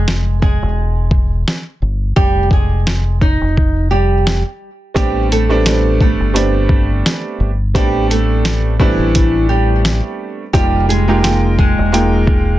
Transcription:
Already playing: F1 G#3 G#4
0.08 snare
0.42 G#3 G#4, kick
0.62 E1
1.11 kick
1.48 snare
1.82 G1
2.16 F1 G3 G4, kick
2.51 G#3 G#4, kick
2.87 snare
3.21 D#4 D#5, kick
3.41 F1
3.57 kick
3.91 G3 G4
4.27 snare
4.94 A1 G3 A3 B3 C4 D4 G4, kick, closed hi-hat
5.32 A3 A4, closed hi-hat
5.49 G3 A3 B3 C4 D4
5.65 G3 A3 B3 C4 D4, snare, closed hi-hat
6.01 A3 A4, kick
6.20 G1
6.33 G3 A3 B3 C4 D4, closed hi-hat
6.69 kick
7.06 snare, closed hi-hat
7.40 G1
7.74 A1 G3 A3 B3 C4 D4 G4, kick, closed hi-hat
8.10 A3 A4, closed hi-hat
8.45 snare, closed hi-hat
8.80 E3 G3 A3 B3 C4 D4 E4, kick
8.99 A1
9.15 kick, closed hi-hat
9.49 G3 G4
9.85 snare, closed hi-hat
10.53 F1 G3 A#3 D#4 F4 G4, kick, closed hi-hat
10.89 G#3 G#4, closed hi-hat
11.08 G#3 A#3 D#4 F4 G4
11.22 G#3 A#3 D#4 F4 G5, snare, closed hi-hat
11.58 G#3 G#4, kick
11.78 E1
11.92 G#3 A#3 D#4 F4 G5, closed hi-hat
12.27 kick

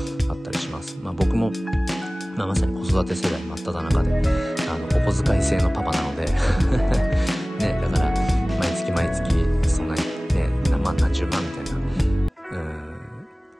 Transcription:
Already playing: C#3 C#4 E4 B4
0.07 closed hi-hat
0.20 kick, closed hi-hat
0.53 snare, clap, closed hi-hat
0.88 closed hi-hat
1.19 F#3 C#4, kick, closed hi-hat
1.23 E4 A4
1.55 closed hi-hat
1.73 kick
1.88 snare, clap, closed hi-hat
2.21 closed hi-hat
2.51 F#3 B3
2.56 E4 A4, kick, closed hi-hat
2.89 kick, closed hi-hat
3.10 snare
3.23 snare, clap, closed hi-hat
3.57 closed hi-hat
3.87 E1 E3 B3, kick, closed hi-hat
3.91 E3 G#3 B3 D#4 G#4
4.10 D#5
4.23 C#5, kick, closed hi-hat
4.57 snare, clap, closed hi-hat
4.90 B1 D#5, kick, closed hi-hat
5.21 C#3 C#4 E5
5.26 C#2 C#3 E4 B4, kick, closed hi-hat
5.46 closed hi-hat
5.59 C#2, kick, closed hi-hat
5.77 F#5
5.93 snare, clap, closed hi-hat
6.27 F1, closed hi-hat
6.57 F#1 E3 F#3 A3 C#4 F#4, kick, closed hi-hat
6.61 E4 A4
6.78 E5
6.94 D#5, closed hi-hat
7.13 kick
7.27 snare, clap, closed hi-hat
7.59 E1 E5, closed hi-hat
7.89 F#3 B3
7.94 F#1 B3 E4 A4 F#5, kick, closed hi-hat
8.16 closed hi-hat
8.29 G#1, kick, closed hi-hat
8.49 E5, snare
8.62 snare, clap, closed hi-hat
8.96 D#1, closed hi-hat
9.26 E1 E3 B3, kick
9.30 E3 G#3 B3 D#4 G#4, closed hi-hat
9.63 kick, closed hi-hat
9.97 snare, clap, closed hi-hat
10.30 B1, kick, closed hi-hat
10.60 C#3 C#4
10.65 C#2 C#3 E4 B4, kick, closed hi-hat
10.85 closed hi-hat
10.98 C#2, kick, closed hi-hat
11.32 snare, clap, closed hi-hat
11.66 F1, closed hi-hat
11.96 F#1 F#3 C#4, kick, closed hi-hat
12.00 E3 A3 C#4 E4 F#4 A4

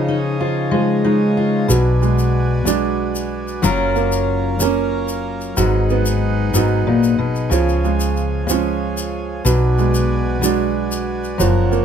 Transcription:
Already playing: C#3 F3 D#4 F4 C#5 D#5 G#5
0.08 D#4
0.40 F3 F4
0.71 F3 G#3
1.04 G#3 D#4
1.37 F4
1.68 B1 B2 F#3 F#4 B4 D5 G#5, shaker
2.02 G#3, shaker
2.19 shaker
2.65 F#3 G#3 D4, muted steel-string acoustic guitar stroke, shaker
3.15 shaker
3.48 shaker
3.62 F#1 F#2 F#3 C#4 F4 A#4 C#5 F5 A#5, shaker
3.96 A#3, shaker
4.12 shaker
4.60 A#3 C#4, muted steel-string acoustic guitar stroke, shaker
5.08 shaker
5.41 shaker
5.57 G#1 G#2 F#3 D#4 G#4 B4 F#5, shaker
5.90 B3, shaker
6.06 shaker
6.54 G#2 F#3 B3 D#4, shaker
6.87 A#2
7.04 shaker
7.18 B2
7.35 shaker
7.50 C#2 C#3 F3 F4 C#5 G#5, shaker
7.69 shaker
7.85 G#3, shaker
8.00 shaker
8.17 shaker
8.47 F3 G#3 C#4, muted steel-string acoustic guitar stroke, shaker
8.97 shaker
9.45 B1 B2 F#3 F#4 B4 D5 G#5, shaker
9.78 G#3, shaker
9.94 shaker
10.41 F#3 G#3 D4, muted steel-string acoustic guitar stroke, shaker
10.92 shaker
11.24 shaker
11.38 F#1 F#2 F3 A#4 C#5 F#5, shaker
11.72 A#3, shaker

